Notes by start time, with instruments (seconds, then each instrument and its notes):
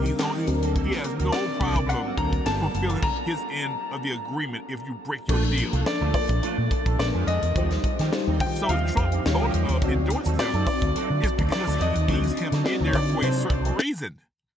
Already playing: fingered electric bass C2, fm electric piano G3 C4 D#4 A#4
0.05 muted clean electric guitar stroke, closed hi-hat
0.18 clean electric guitar D#3 A#3 C4 G4, snare, closed hi-hat
0.34 muted clean electric guitar stroke
0.46 fingered electric bass D2, fm electric piano F#3 C4 D4 A4, muted clean electric guitar stroke, closed hi-hat
0.54 fm electric piano A#4
0.62 clean electric guitar A#3 C4 F#4 A4, closed hi-hat
0.75 clean electric guitar A#3 C4 F#4 A4, kick, closed hi-hat
0.91 snare
1.04 clean electric guitar A#3 C4 F#4 A#4, closed hi-hat
1.19 fingered electric bass D2, clean electric guitar A#3 C4 F#4 A#4, closed hi-hat
1.32 grand piano D5, snare, closed hi-hat
1.48 muted clean electric guitar stroke
1.61 fingered electric bass C2, clean electric guitar A#3 C4 F#4 A4, kick, open hi-hat
1.76 muted clean electric guitar stroke, kick, closed hi-hat
1.89 grand piano F#5, muted clean electric guitar stroke, closed hi-hat
2.04 clean electric guitar A#3 C4 F#4 A4
2.17 fingered electric bass D2, fm electric piano F#3 C4 D4 A#4, clean electric guitar A#3 C4 F#4 A4, grand piano A#5, kick, closed hi-hat
2.33 muted clean electric guitar stroke, kick, closed hi-hat
2.45 fingered electric bass G1, fm electric piano G3 B3 F4 A4, clean electric guitar G3 B3 F4 A4, grand piano A5, snare, closed hi-hat
2.61 muted clean electric guitar stroke
2.74 fingered electric bass F#1, muted clean electric guitar stroke, closed hi-hat
2.89 clean electric guitar G3 B3 F4 A4, closed hi-hat
3.03 grand piano A#5, kick, crash
5.28 fingered electric bass A#1, fm electric piano F3 A#3 D4 A4, clean electric guitar A3 D4 F4 A4, kick, crash
5.44 muted clean electric guitar stroke, closed hi-hat
5.57 muted clean electric guitar stroke, closed hi-hat
5.72 fingered electric bass C2, clean electric guitar A3 D4 F4 A4, closed hi-hat
5.85 fm electric piano F3 A#3 D4 A4, grand piano D5, muted clean electric guitar stroke, snare
6.01 fingered electric bass D2, clean electric guitar A3 D4 F4 A4
6.13 fm electric piano F3 A#3 D4 A4, grand piano D5, muted clean electric guitar stroke, kick, open hi-hat
6.29 fingered electric bass A#1, muted clean electric guitar stroke, kick, closed hi-hat
6.42 clean electric guitar A3 D4 F4 A4, closed hi-hat
6.57 fingered electric bass A#2, muted clean electric guitar stroke
6.70 muted clean electric guitar stroke, kick, closed hi-hat
6.85 fingered electric bass A#1, clean electric guitar A3 D4 F4 A4, kick, closed hi-hat
6.98 fingered electric bass A#1, fm electric piano G#3 B3 D4 A#4, grand piano D5, muted clean electric guitar stroke, snare
7.14 fingered electric bass F2, clean electric guitar F3 B3 D4 G#4
7.27 fingered electric bass F2, clean electric guitar F3 B3 D4 G#4, grand piano D#5, closed hi-hat
7.42 fingered electric bass E2, muted clean electric guitar stroke, closed hi-hat
7.55 fingered electric bass D#2, clean electric guitar F3 C4 D#4 G4, fm electric piano F#3 D#4 F4 C5, kick, closed hi-hat
7.62 fm electric piano G3
7.71 muted clean electric guitar stroke, snare, closed hi-hat
7.84 muted clean electric guitar stroke, kick, closed hi-hat
7.99 fingered electric bass D#3, clean electric guitar F3 C4 D#4 G4, snare, closed hi-hat
8.12 fm electric piano G3 D#4 F4 C5, muted clean electric guitar stroke, snare
8.27 fingered electric bass D#2, clean electric guitar F3 C4 D#4 G4
8.40 fingered electric bass D#3, fm electric piano G3 D#4 F4 C5, grand piano G5, muted clean electric guitar stroke, kick, open hi-hat
8.56 muted clean electric guitar stroke, closed hi-hat
8.63 grand piano E5
8.68 fingered electric bass D#2, clean electric guitar F3 C4 D#4 G4, grand piano F5, closed hi-hat
8.84 muted clean electric guitar stroke
8.97 fingered electric bass F2, muted clean electric guitar stroke, kick, closed hi-hat
9.12 clean electric guitar F3 C4 D#4 G4, closed hi-hat
9.25 fingered electric bass D#2, fm electric piano G3 D#4 F4 C#5, muted clean electric guitar stroke, snare
9.40 fingered electric bass C#2, clean electric guitar F3 A#3 C#4 G4
9.53 fingered electric bass E2, clean electric guitar F3 A#3 C#4 G4, closed hi-hat
9.69 fingered electric bass D#2, muted clean electric guitar stroke, closed hi-hat
9.81 fingered electric bass D2, clean electric guitar F#3 C4 D#4 A4, fm electric piano C4 D#4 F#4 D5, kick, closed hi-hat
9.97 muted clean electric guitar stroke
10.10 muted clean electric guitar stroke, closed hi-hat
10.25 fingered electric bass D#2, clean electric guitar F#3 C4 D#4 A4, closed hi-hat
10.38 fm electric piano C4 D#4 F#4 D5, grand piano D5, muted clean electric guitar stroke, snare
10.53 fingered electric bass F#2, clean electric guitar F#3 C4 D#4 A4, closed hi-hat
10.67 fm electric piano C4 D#4 F#4 D5, grand piano D5, kick, open hi-hat
10.82 fingered electric bass D2, muted clean electric guitar stroke, kick, closed hi-hat
10.95 clean electric guitar F#3 C4 D#4 A4, closed hi-hat
11.10 fingered electric bass D3, muted clean electric guitar stroke
11.24 muted clean electric guitar stroke, kick, closed hi-hat
11.39 fingered electric bass D2, clean electric guitar F#3 C4 D#4 A4, kick, closed hi-hat
11.52 grand piano D5, muted clean electric guitar stroke, snare
11.67 fingered electric bass D2, clean electric guitar F#3 C4 D#4 A4, closed hi-hat
11.80 fingered electric bass E2, clean electric guitar F#3 C4 D#4 A4, grand piano D#5, closed hi-hat
11.95 fingered electric bass D#2, muted clean electric guitar stroke, closed hi-hat
12.08 fingered electric bass D2, clean electric guitar F#3 C4 D#4 A4, fm electric piano C4 D4 D#4 F#4, kick, closed hi-hat
12.24 muted clean electric guitar stroke, closed hi-hat
12.37 muted clean electric guitar stroke, closed hi-hat
12.52 fingered electric bass D3, clean electric guitar F#3 C4 D#4 A4, snare, closed hi-hat
12.64 fm electric piano C4 D#4 F#4 D5, muted clean electric guitar stroke, snare
12.80 fingered electric bass D2, clean electric guitar F#3 C4 D#4 A4
12.87 grand piano C#5
12.92 fingered electric bass D3, fm electric piano C4 D#4 F#4 D5, grand piano D5, muted clean electric guitar stroke, kick, open hi-hat
13.09 muted clean electric guitar stroke, closed hi-hat
13.21 fingered electric bass C3, clean electric guitar F#3 C4 D#4 A4, grand piano C5, closed hi-hat
13.37 muted clean electric guitar stroke
13.50 fingered electric bass C2, muted clean electric guitar stroke, kick, closed hi-hat
13.65 clean electric guitar F#3 C4 D#4 A4, closed hi-hat
13.78 muted clean electric guitar stroke, snare